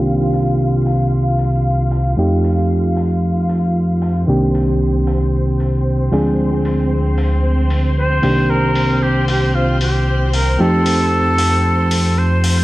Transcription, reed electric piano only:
Already playing: D#3 A#3 C4 D4 G4
2.17 F3 A3 C4 D#4 G4
4.27 D#3 A#3 C4 D4 G4
6.12 F3 G#3 C4 D4 G#4
8.22 D#3 A#3 C4 D4 G4
10.59 F3 A3 C4 D#4 G4

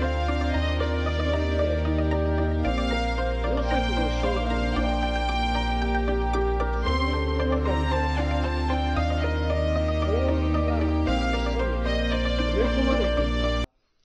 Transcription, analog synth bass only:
Already playing: D2
0.55 D#2
2.66 A#1
4.76 A#1
6.87 D2
8.97 D#2
11.08 A#1
13.18 A#1

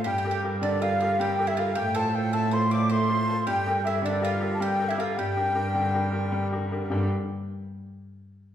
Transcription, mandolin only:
0.04 G4
0.18 G4
0.31 G4
0.63 D4
0.82 F4
1.01 F4
1.21 G4
1.47 E4
1.57 F4
1.75 G4
1.95 A4
2.33 A4
2.51 C5
2.71 D5
2.89 C5
3.47 G4
3.87 E4
4.06 D4
4.25 F4
4.62 G4
4.90 E4
5.00 F4
5.19 G4

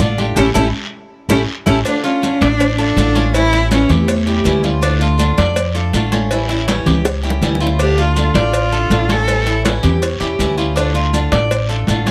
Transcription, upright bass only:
0.00 A1
0.36 A1
0.55 A1
1.29 A1
1.67 A1
2.41 A1
2.97 A1
3.89 E2
4.45 D2
5.38 F2
5.93 A1
6.86 C#2
7.41 D2
8.35 A1
8.90 A1
9.84 E2
10.21 E2
10.39 D2
11.32 A1
11.88 A1

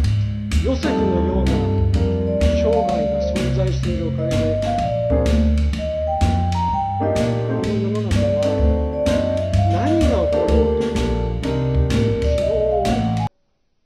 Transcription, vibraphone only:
1.97 A#4
2.27 D5
2.74 F5
2.92 D5
3.22 C5
3.88 C5
4.18 D#5
4.66 F5
4.83 D5
5.14 C5
5.78 D#5
6.07 G5
6.55 A#5
6.74 G5
7.03 D#5
8.16 D5
8.45 B4
8.63 C5
8.93 D5
9.10 D#5
9.40 E5
9.57 F5
9.86 D#5
10.04 D5
10.35 C5
10.52 A#4
10.82 G4
11.78 G4
11.94 A#4
12.24 D5
12.41 D#5
12.71 F5
13.20 G#5

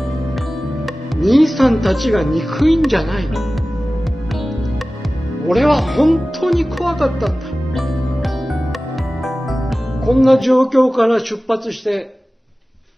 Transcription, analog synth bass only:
Already playing: C2
0.38 D2
0.63 D2
0.88 E2
1.12 E2
1.61 A1
1.86 A#1
2.60 G1
3.34 A1
4.31 B1
4.56 B1
4.81 C#2
5.05 C#2
5.54 C2
5.79 C#2
6.53 C2
7.27 D#2
7.52 D#2
7.76 C2
8.25 D2
8.50 D2
8.75 E2
8.99 E2
9.48 A1
9.73 A#1

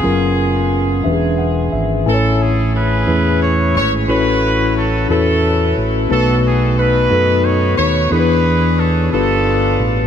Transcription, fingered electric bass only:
0.04 F#1
1.05 E1
1.73 G#1
2.07 A1
3.08 E2
3.75 G#1
4.08 A1
5.09 E2
5.78 A1
6.10 B1
7.11 F#2
7.79 D#2
8.11 E2
9.13 G1
9.80 A1

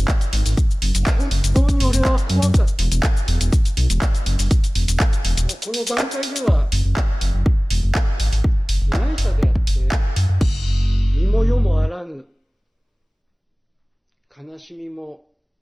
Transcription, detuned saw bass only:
0.33 G#1
0.46 G#1
0.82 F#1
0.95 F#1
1.31 F#1
1.44 F#1
1.80 F#1
1.93 F#1
2.30 F#2
2.42 F#2
2.79 E1
2.92 E1
3.28 E1
3.41 E1
3.77 B1
3.90 E1
4.26 F#1
4.39 F#1
4.75 E1
4.88 E1
5.25 E1
5.37 E1
6.72 F#1
6.85 F#1
7.21 F#1
7.34 F#1
7.71 E1
7.83 F#1
8.20 G#1
8.32 G#1
8.69 F#1
8.82 F#1
9.18 F#1
9.31 F#1
9.67 F#1
9.80 F#1
10.16 F#2
10.29 F#2
10.41 F#1

